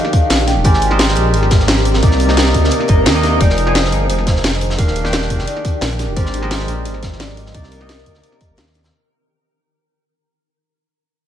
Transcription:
Already playing: D#3 F3 D4 G4 F5 G5
0.05 snare
0.13 kick, closed hi-hat
0.30 A#1, snare, closed hi-hat
0.39 closed hi-hat
0.47 G5, snare, closed hi-hat
0.56 D#1
0.64 G#1 G#3 C4 G4 A#4 C5 D5 G#5, kick, closed hi-hat
0.74 snare
0.82 G5, closed hi-hat
0.90 G#3 G4 A#4 C5 D#5, snare
0.99 snare, closed hi-hat
1.08 snare
1.15 A#1, closed hi-hat
1.34 G#1, closed hi-hat
1.43 snare
1.51 kick, snare, closed hi-hat
1.60 snare
1.68 snare, closed hi-hat
1.77 snare
1.85 closed hi-hat
1.94 snare
2.02 C2 C3 D#3 A#3 D#4 D5, kick, closed hi-hat
2.11 snare
2.20 closed hi-hat
2.28 C3 A#3 D#4 D#5, snare
2.37 snare, closed hi-hat
2.46 snare
2.54 D2, kick, closed hi-hat
2.64 snare
2.71 closed hi-hat
2.80 snare
2.88 G1 C3 A#3 D#4 D#5, kick, closed hi-hat
3.06 D#2, snare, closed hi-hat
3.15 C3 A#3 D#4 D#5, closed hi-hat
3.23 snare, closed hi-hat
3.40 F1 F3 D#4 G#4 D5 G5, kick, closed hi-hat
3.50 snare
3.58 closed hi-hat
3.66 F3 D#4 G#4 G#5, snare
3.75 C5, snare, closed hi-hat
3.85 snare
3.92 G1, closed hi-hat
4.09 F1 C5, closed hi-hat
4.18 snare
4.27 kick, snare, closed hi-hat
4.36 snare
4.44 snare, closed hi-hat
4.53 snare
4.61 closed hi-hat
4.70 snare
4.78 D#1 D#3 F3 D4 G4 A#4 F5, kick, closed hi-hat
4.88 snare
4.96 closed hi-hat
5.03 D#3 D4 G4 G5, snare
5.13 snare, closed hi-hat
5.21 snare
5.30 F1, kick, closed hi-hat
5.39 snare
5.47 D5, closed hi-hat
5.56 snare
5.65 kick, closed hi-hat
5.81 A#1 A#4, snare, closed hi-hat
5.91 closed hi-hat
5.99 snare, closed hi-hat
6.08 D#1
6.16 G#1 G#3 C4 G4 A#4 C5 D5, kick, closed hi-hat
6.26 snare
6.34 closed hi-hat
6.41 G#3 G4 A#4 C5 D#5, snare
6.51 snare, closed hi-hat
6.59 snare
6.68 A#1, closed hi-hat
6.85 G#1 C5, closed hi-hat
6.94 snare
7.03 kick, snare, closed hi-hat
7.12 snare
7.20 D5, snare, closed hi-hat
7.29 snare
7.37 D#5, closed hi-hat
7.46 snare
7.54 C2 C3 D#3 A#3 D#4 D5, kick, closed hi-hat
7.63 snare
7.72 closed hi-hat
7.80 C3 A#3 D#4 D#5, snare
7.89 snare, closed hi-hat
7.98 snare
8.06 D2, kick, closed hi-hat
8.14 snare
8.24 closed hi-hat
8.32 snare
8.41 kick, closed hi-hat
8.49 G1
8.57 D#2, snare, closed hi-hat
8.67 snare
8.74 snare, closed hi-hat
8.84 snare, closed hi-hat

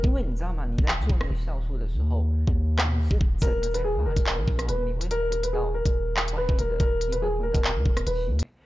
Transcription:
0.04 D#1, kick
0.78 D#1, kick
0.88 clap
1.00 D#2
1.10 D#1, kick
1.21 cross-stick
1.31 D#1
1.94 D#2
2.47 D#2, kick
2.79 cross-stick, clap
3.11 D#1, kick
3.21 D#1, kick
3.42 D#1 A#4, kick, closed hi-hat
3.63 closed hi-hat
3.74 B4, closed hi-hat
3.84 G#4
3.95 D#2
4.05 D#1 A#4
4.17 D#1, kick, closed hi-hat
4.26 clap
4.38 A#1
4.48 A#1, kick
4.59 cross-stick, closed hi-hat
4.69 D#1 B4, closed hi-hat
5.01 closed hi-hat
5.11 A#4, closed hi-hat
5.32 closed hi-hat
5.43 B4, closed hi-hat
5.53 G#4
5.74 A#4
5.86 D#1, kick, closed hi-hat
6.17 clap
6.28 closed hi-hat
6.37 B4
6.49 D1, kick
6.59 D#1 A#4, closed hi-hat
6.80 D#1 A#4, kick, closed hi-hat
7.01 closed hi-hat
7.12 B4, closed hi-hat
7.22 G#4
7.43 A#4
7.54 D#1, kick, closed hi-hat
7.64 clap
7.76 D#2
7.86 D#1, kick
7.97 cross-stick, closed hi-hat
8.07 D#1 B4, closed hi-hat
8.28 D#2
8.39 closed hi-hat

